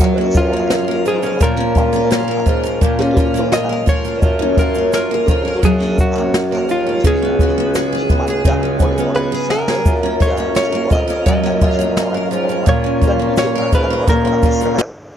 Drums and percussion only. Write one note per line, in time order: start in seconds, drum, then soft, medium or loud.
0.00 kick loud
0.34 kick loud
0.34 shaker medium
0.70 snare loud
0.70 shaker medium
1.05 shaker medium
1.23 shaker soft
1.41 kick loud
1.41 shaker medium
1.76 kick medium
1.76 shaker soft
1.93 shaker medium
2.11 snare loud
2.11 shaker medium
2.46 kick medium
2.46 shaker medium
2.65 shaker medium
2.82 kick loud
2.82 shaker medium
3.00 snare soft
3.17 kick loud
3.17 shaker medium
3.35 shaker medium
3.52 snare loud
3.52 shaker medium
3.87 kick loud
3.87 shaker medium
4.05 shaker soft
4.22 kick loud
4.22 shaker medium
4.57 kick loud
4.57 shaker soft
4.74 shaker medium
4.93 snare loud
4.93 shaker medium
5.28 kick medium
5.28 shaker medium
5.63 kick loud
5.63 shaker medium
5.81 snare soft
5.98 kick loud
5.98 shaker medium
6.34 snare loud
6.34 shaker medium
6.69 shaker medium
7.04 kick loud
7.04 shaker medium
7.39 kick loud
7.39 shaker soft
7.74 snare loud
7.74 shaker medium
8.09 kick loud
8.09 shaker medium
8.27 shaker medium
8.45 kick loud
8.45 shaker medium
8.79 kick medium
8.79 shaker medium
8.98 shaker medium
9.50 snare loud
9.68 snare loud
9.85 kick loud
9.85 shaker medium
10.21 kick loud
10.21 shaker soft
10.37 shaker medium
10.55 snare loud
10.55 shaker medium
10.91 kick loud
10.91 shaker medium
11.09 shaker medium
11.26 kick loud
11.26 shaker medium
11.44 snare soft
11.61 kick loud
11.61 shaker medium
11.80 shaker medium
11.97 snare loud
11.97 shaker medium
12.32 shaker medium
12.49 shaker soft
12.67 kick loud
12.67 shaker medium
13.02 kick loud
13.02 shaker soft
13.36 snare loud
13.36 shaker medium
13.72 kick loud
13.72 shaker medium
14.08 kick loud
14.08 shaker medium
14.42 kick loud
14.42 shaker medium
14.61 shaker medium
14.78 snare loud
14.78 shaker medium